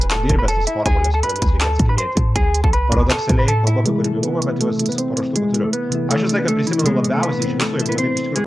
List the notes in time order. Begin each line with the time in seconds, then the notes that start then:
Already playing: E1
0.01 closed hi-hat
0.11 A4 A5, clap, closed hi-hat
0.29 E1, kick, closed hi-hat
0.39 B4 B5
0.48 A4 A5, closed hi-hat
0.67 E4 E5, closed hi-hat
0.86 D2 G#4 G#5, kick, closed hi-hat
1.04 closed hi-hat
1.14 A4 A5
1.23 B4 B5, closed hi-hat
1.29 closed hi-hat
1.36 closed hi-hat
1.42 D2, kick, closed hi-hat
1.61 A4 A5, clap, closed hi-hat
1.79 A2, kick, closed hi-hat
1.89 B4 B5
1.98 C5 C6, closed hi-hat
2.17 A2, kick, closed hi-hat
2.36 D2 G#4 G#5, kick, closed hi-hat
2.54 closed hi-hat
2.64 C2 A4 A5, kick
2.73 B4 B5, closed hi-hat
2.92 D2, kick, closed hi-hat
3.10 A4 A5, clap, closed hi-hat
3.29 A2, kick, closed hi-hat
3.39 B4 B5
3.48 A4 A5, closed hi-hat
3.67 E4 E5, closed hi-hat
3.83 C3 E3 G#3 A3 G#4, closed hi-hat
3.89 E4
4.04 closed hi-hat
4.14 A3 A4
4.23 B3 B4, closed hi-hat
4.39 C3 E3 A3, closed hi-hat
4.45 E4
4.61 A3 A4, closed hi-hat
4.77 C3 E3 A3, closed hi-hat
4.82 E4, closed hi-hat
4.89 B3 B4, closed hi-hat
4.98 C4 C5, closed hi-hat
5.17 closed hi-hat
5.36 G#3 G#4, closed hi-hat
5.54 closed hi-hat
5.64 A3 A4
5.73 B3 B4, closed hi-hat
5.89 C3 E3 A3, closed hi-hat
5.95 E4
6.11 A3 A4, closed hi-hat
6.26 C3 E3 A3, closed hi-hat
6.32 D4
6.39 B3 B4
6.48 A3 A4, closed hi-hat
6.67 E3 E4, closed hi-hat
6.73 closed hi-hat
6.79 C3, closed hi-hat
6.85 E3 G#3 A3 B3 G#4, closed hi-hat
7.04 closed hi-hat
7.14 A3 A4
7.23 B3 B4, closed hi-hat
7.39 C3 E3 A3, closed hi-hat
7.44 C4
7.61 A3 A4, clap, closed hi-hat
7.77 C3 E3 A3, closed hi-hat
7.82 E4, closed hi-hat
7.89 B3 B4, closed hi-hat
7.98 C4 C5, closed hi-hat
8.17 closed hi-hat
8.36 G#3 G#4, closed hi-hat